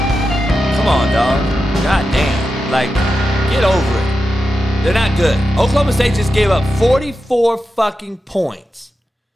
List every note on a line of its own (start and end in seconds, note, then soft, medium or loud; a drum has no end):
0.00 0.47 C2 medium
0.00 0.48 G2 medium
0.00 0.48 C3 loud
0.00 0.25 G5 loud
0.09 0.40 G#1 medium
0.09 kick medium
0.09 open hi-hat medium
0.31 0.49 F5 medium
0.49 1.12 C2 medium
0.49 2.10 C2 medium
0.49 2.11 G2 medium
0.49 2.11 C3 medium
0.49 0.88 D#5 medium
0.49 kick loud
0.49 high tom medium
0.90 1.30 D#5 medium
0.90 mid tom medium
1.30 1.93 G#1 medium
1.30 mid tom medium
1.51 mid tom medium
1.75 snare medium
1.93 kick medium
2.13 2.36 C1 medium
2.13 2.89 C2 medium
2.13 2.89 G2 medium
2.13 2.89 C3 loud
2.13 kick loud
2.13 snare medium
2.95 6.88 C1 medium
2.95 6.92 C2 medium
2.95 6.93 G2 medium
2.95 kick loud
2.95 crash medium
2.99 6.94 C3 loud